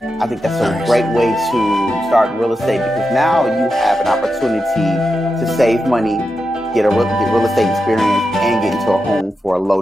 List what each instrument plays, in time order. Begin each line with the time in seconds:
Already playing: nylon-string guitar A3 D4 F#4
0.08 charango A4 D5 F#5
0.28 charango D5 F#5
0.43 nylon-string guitar E3, charango E4 B4 E5 G5, pan flute B4, quena E5
0.62 charango E4 G4 B4 E5 G5
0.73 pan flute E5, quena A5
0.79 charango E4 G4 B4 E5 G5, pan flute D5, quena G5
0.98 charango E4 B4 G5
1.15 nylon-string guitar B3 E4 G4, charango E4 G4 B4 E5 G5, pan flute E5, quena A5
1.33 charango E4 B4 G5
1.51 charango E4 B4 E5 G5, pan flute G5, quena B5
1.72 charango E4 B4 G5
1.87 nylon-string guitar B3 E4 G4, charango E4 B4 E5 G5, pan flute E5, quena A5
2.07 charango E4 G4 B4 E5 G5
2.24 charango E4 G4 B4 E5 G5
2.43 charango E4 B4 G5
2.59 nylon-string guitar C3, charango E4 G4 C5 E5 G5, pan flute G4, quena D5
2.68 pan flute C5, quena E5
2.75 pan flute B4, quena D5
2.81 charango E4 C5 G5
2.97 charango E4 C5 E5 G5, pan flute C5, quena E5
3.15 charango E4 C5 G5
3.32 nylon-string guitar C4 E4 G4, charango E4 C5 E5 G5
3.51 charango E4 G4 C5 E5 G5
3.69 charango E4 G4 C5 E5 G5, pan flute D5, quena G5
3.87 charango E4 C5 G5
4.04 nylon-string guitar C4 E4 G4, charango E4 G4 C5 E5 G5, pan flute C5, quena E5
4.23 charango E4 C5 G5, pan flute B4, quena D5
4.40 charango E4 C5 E5 G5, pan flute B4, quena E5
4.58 charango E4 C5 G5
4.75 nylon-string guitar E3, charango E4 B4 E5 G5
4.95 charango E4 G4 B4 E5 G5
5.13 charango E4 G4 B4 E5 G5
5.30 charango E4 B4 G5
5.47 nylon-string guitar B3 E4 G4, charango E4 G4 B4 E5 G5
5.66 charango E4 B4 G5
5.84 charango E4 B4 E5 G5
6.03 charango E4 B4 G5
6.18 nylon-string guitar B3 E4 G4, charango E4 B4 E5 G5
6.37 charango E4 G4 B4 E5 G5
6.54 charango E4 G4 B4 E5 G5
6.73 charango E4 B4 G5
6.90 nylon-string guitar G2, charango G4 B4 D5 G5 B5, pan flute D5, quena G5
7.09 charango G4 B4 D5 G5 B5
7.26 nylon-string guitar B3, charango B4 D5 G5 B5
7.45 charango B4 D5 B5
7.62 nylon-string guitar G3, charango B4 D5 G5 B5
7.81 charango B4 D5 B5
7.97 nylon-string guitar B3, charango G4 B4 D5 G5 B5, pan flute G5, quena B5
8.15 charango B4 D5 B5
8.33 nylon-string guitar G3, charango G4 B4 D5 G5 B5, pan flute D5, quena A5
8.51 charango G4 B4 D5 G5 B5
8.61 pan flute E5, quena A5
8.68 nylon-string guitar B3, charango B4 D5 G5 B5, pan flute D5, quena G5
8.87 charango B4 D5 B5
9.04 nylon-string guitar D3, charango B4 D5 G5 B5, pan flute D5, quena G5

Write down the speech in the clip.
I think that's a Nice. great way to start real estate because now you have an opportunity to save money, get a re- get real estate experience, and get into a home for a low